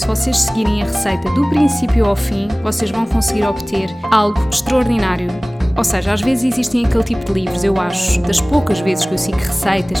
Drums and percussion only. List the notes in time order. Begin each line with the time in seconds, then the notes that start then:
0.02 pandeiro, tamborim, shaker, surdo
0.19 pandeiro, shaker
0.32 pandeiro, tamborim
0.48 pandeiro, tamborim, shaker
0.65 pandeiro, shaker, surdo
0.81 pandeiro, tamborim, shaker
0.95 pandeiro, tamborim, shaker
1.09 pandeiro, shaker
1.26 pandeiro, tamborim, shaker, surdo
1.43 pandeiro, shaker
1.57 pandeiro, tamborim
1.71 pandeiro, shaker
1.89 pandeiro, tamborim, shaker, surdo
2.04 pandeiro, tamborim, shaker
2.18 pandeiro, tamborim, shaker
2.32 pandeiro, shaker
2.50 pandeiro, tamborim, shaker, surdo
2.66 pandeiro, shaker
2.80 pandeiro, tamborim
2.94 pandeiro, tamborim, shaker
3.11 pandeiro, shaker, surdo
3.28 pandeiro, tamborim, shaker
3.42 pandeiro, tamborim, shaker
3.56 pandeiro, shaker
3.74 pandeiro, tamborim, shaker, surdo
3.91 pandeiro, shaker
4.04 pandeiro, tamborim
4.19 pandeiro, shaker
4.36 pandeiro, tamborim, shaker, surdo
4.53 pandeiro, tamborim, shaker
4.67 pandeiro, tamborim, shaker
4.81 pandeiro, shaker
4.99 pandeiro, tamborim, shaker, surdo
5.15 pandeiro, shaker
5.29 pandeiro, tamborim, shaker
5.43 pandeiro, tamborim, shaker
5.60 pandeiro, shaker, surdo
5.76 pandeiro, tamborim, shaker
5.90 pandeiro, tamborim, surdo
6.05 pandeiro, shaker
6.23 pandeiro, tamborim, shaker, surdo
6.39 pandeiro, shaker
6.52 pandeiro, tamborim, shaker
6.67 pandeiro, shaker
6.84 pandeiro, tamborim, shaker, surdo
7.00 pandeiro, tamborim, shaker
7.13 pandeiro, tamborim
7.28 pandeiro, shaker
7.47 pandeiro, tamborim, low agogo, shaker, surdo
7.62 pandeiro, shaker
7.76 pandeiro, tamborim, low agogo, shaker
7.90 pandeiro, tamborim, low agogo, shaker
8.08 pandeiro, shaker, surdo
8.24 pandeiro, tamborim, shaker
8.38 pandeiro, tamborim, high agogo, surdo
8.53 pandeiro, shaker
8.70 pandeiro, tamborim, low agogo, shaker, surdo
8.87 pandeiro, shaker
9.01 pandeiro, tamborim, low agogo, shaker
9.16 pandeiro, shaker
9.33 pandeiro, tamborim, high agogo, shaker, surdo
9.49 pandeiro, tamborim, shaker
9.63 pandeiro, tamborim, high agogo
9.78 pandeiro, shaker
9.95 pandeiro, tamborim, low agogo, shaker, surdo